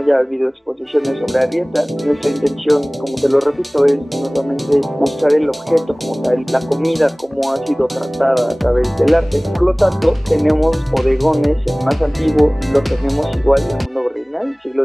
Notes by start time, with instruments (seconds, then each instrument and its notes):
1.04 grand piano E3 A3 B3 D4 G4, closed hi-hat
1.27 clean electric guitar G2 B3 E4 A4, open hi-hat, tambourine, high conga
1.41 closed hi-hat
1.52 closed hi-hat
1.64 muted clean electric guitar stroke, tambourine, high conga
1.75 muted clean electric guitar stroke, open hi-hat
1.88 grand piano E3 A3 B3 D4 G4, closed hi-hat
1.99 muted clean electric guitar stroke, closed hi-hat
2.12 tambourine, high conga
2.23 grand piano E3 A3 B3 D4 G4, open hi-hat, tambourine
2.35 grand piano E3 A3 B3 D4 G4, closed hi-hat
2.46 closed hi-hat, tambourine, high conga
2.59 muted clean electric guitar stroke
2.69 grand piano E3 A3 B3 D4 G4, muted clean electric guitar stroke, open hi-hat
2.82 muted clean electric guitar stroke, closed hi-hat, tambourine, high conga
2.93 grand piano E3 B3 C4 D4 G4, closed hi-hat, tambourine
3.07 open hi-hat
3.16 clean electric guitar C3 D4 E4 B4, open hi-hat, tambourine, high conga
3.30 closed hi-hat, tambourine
3.40 closed hi-hat, tambourine
3.53 muted clean electric guitar stroke, tambourine, high conga
3.64 muted clean electric guitar stroke, open hi-hat
3.77 grand piano E3 B3 C4 D4 G4, closed hi-hat
3.87 muted clean electric guitar stroke, closed hi-hat
4.01 tambourine, high conga
4.11 grand piano E3 B3 C4 D4 G4, clean electric guitar G5, open hi-hat, tambourine
4.24 closed hi-hat, tambourine
4.35 clean electric guitar E5, closed hi-hat, tambourine, high conga
4.47 muted clean electric guitar stroke
4.58 clean electric guitar D3 E4 G4 C5 D5, grand piano E3 A3 C4 D4 G4, open hi-hat
4.72 closed hi-hat, tambourine, high conga
4.82 grand piano E3 A3 C4 D4 G4, closed hi-hat, tambourine
5.06 clean electric guitar D3 E4 G4 C5, open hi-hat, tambourine, high conga
5.19 closed hi-hat, tambourine
5.30 closed hi-hat, tambourine
5.42 muted clean electric guitar stroke, tambourine, high conga
5.53 muted clean electric guitar stroke, open hi-hat, tambourine
5.66 grand piano E3 A3 C4 D4 G4, closed hi-hat, tambourine
5.76 muted clean electric guitar stroke, closed hi-hat
5.90 tambourine, high conga
6.01 grand piano E3 A3 C4 D4 G4, open hi-hat
6.13 grand piano E3 A3 C4 D4 G4, closed hi-hat, tambourine
6.24 closed hi-hat, tambourine, high conga
6.37 muted clean electric guitar stroke
6.47 clean electric guitar E3 F#4 G4 D5, grand piano E3 G3 B3 D4 F#4, open hi-hat
6.61 closed hi-hat, tambourine, high conga
6.71 grand piano E3 G3 B3 D4 F#4, closed hi-hat, tambourine
6.85 open hi-hat
6.94 clean electric guitar E3 F#4 G4 D5, open hi-hat, tambourine, high conga
7.09 closed hi-hat
7.19 closed hi-hat, tambourine
7.31 muted clean electric guitar stroke, tambourine, high conga
7.42 muted clean electric guitar stroke, open hi-hat, tambourine
7.55 grand piano E3 G3 B3 D4 F#4, closed hi-hat
7.65 muted clean electric guitar stroke, closed hi-hat
7.79 tambourine, high conga
7.90 grand piano E3 G3 B3 D4 F#5, open hi-hat
8.03 closed hi-hat, tambourine
8.14 closed hi-hat, tambourine, high conga
8.26 muted clean electric guitar stroke
8.36 grand piano E3 G3 B3 D4 F#4, muted clean electric guitar stroke, open hi-hat, tambourine
8.49 muted clean electric guitar stroke, closed hi-hat, tambourine, high conga
8.60 fingered electric bass G1, grand piano E3 A3 B3 D4 G4, kick, closed hi-hat
8.83 fingered electric bass G2, clean electric guitar E4 A4 B4, open hi-hat, tambourine, high conga, low conga
8.97 fingered electric bass G2, closed hi-hat, tambourine
9.08 fingered electric bass G1, kick, snare, closed hi-hat
9.20 muted clean electric guitar stroke, tambourine, high conga, low conga
9.31 fingered electric bass G2, muted clean electric guitar stroke, open hi-hat, tambourine
9.44 fingered electric bass G2, grand piano E3 A3 B3 D4 G4, closed hi-hat, tambourine
9.55 fingered electric bass G1, muted clean electric guitar stroke, kick, closed hi-hat
9.68 tambourine, high conga
9.78 fingered electric bass G2, grand piano E3 A3 B3 D4 G4, open hi-hat, tambourine, low conga
9.91 fingered electric bass G2, grand piano E3 A3 B3 D4 G4, closed hi-hat, tambourine
10.02 fingered electric bass G1, kick, snare, closed hi-hat, tambourine, high conga
10.15 muted clean electric guitar stroke, snare
10.25 fingered electric bass G2, grand piano E3 A3 B3 D4 G4, muted clean electric guitar stroke, open hi-hat, tambourine
10.38 fingered electric bass G2, muted clean electric guitar stroke, closed hi-hat, tambourine, high conga
10.50 fingered electric bass C2, grand piano B3 C4 D4, kick, closed hi-hat, tambourine
10.63 muted fingered electric bass stroke, open hi-hat
10.73 fingered electric bass C3, clean electric guitar D4 E4 B4, kick, open hi-hat, tambourine, high conga, low conga
10.86 fingered electric bass C3, closed hi-hat, tambourine
10.97 fingered electric bass C2, kick, snare, closed hi-hat
11.09 muted clean electric guitar stroke, tambourine, high conga, low conga
11.20 fingered electric bass C3, muted clean electric guitar stroke, open hi-hat, tambourine
11.33 fingered electric bass C3, grand piano E3 B3 C4 D4 G4, closed hi-hat, tambourine
11.43 fingered electric bass C2, muted clean electric guitar stroke, kick, closed hi-hat
11.57 tambourine, high conga
11.67 fingered electric bass C3, grand piano E3 B3 C4 D4 G4, open hi-hat, tambourine, low conga
11.81 fingered electric bass C3, closed hi-hat, tambourine
11.91 fingered electric bass C2, kick, snare, closed hi-hat, tambourine, high conga
12.04 muted clean electric guitar stroke
12.14 fingered electric bass D2, grand piano E3 A3 C4 D4 G4, clean electric guitar E4 G4 C5, open hi-hat
12.28 fingered electric bass A1, closed hi-hat, tambourine, high conga
12.38 fingered electric bass D2, grand piano E3 A3 C4 D4 G4, kick, closed hi-hat, tambourine
12.61 fingered electric bass A1, clean electric guitar E4 G4 C5, open hi-hat, tambourine, high conga, low conga
12.75 fingered electric bass A1, closed hi-hat
12.86 kick, snare, closed hi-hat
12.98 muted clean electric guitar stroke, tambourine, high conga, low conga
13.09 fingered electric bass A1, muted clean electric guitar stroke, open hi-hat, tambourine
13.22 fingered electric bass A1, grand piano E3 A3 C4 D4 G4, closed hi-hat, tambourine
13.33 fingered electric bass D2, muted clean electric guitar stroke, kick, closed hi-hat
13.46 tambourine, high conga
13.56 fingered electric bass A1, grand piano E3 A3 C4 D4 G4, open hi-hat, tambourine, low conga
13.69 fingered electric bass A1, grand piano E3 A3 C4 D4 G4, closed hi-hat, tambourine
13.80 fingered electric bass D2, kick, snare, closed hi-hat, tambourine, high conga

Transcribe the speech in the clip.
Ya ha habido exposiciones sobre Arrieta, nuestra intención, como te lo repito, es nuevamente mostrar el objeto como tal, la comida, cómo ha sido tratada a través del arte. Por lo tanto, tenemos bodegones, el más antiguo lo tenemos igual del mundo original, siglo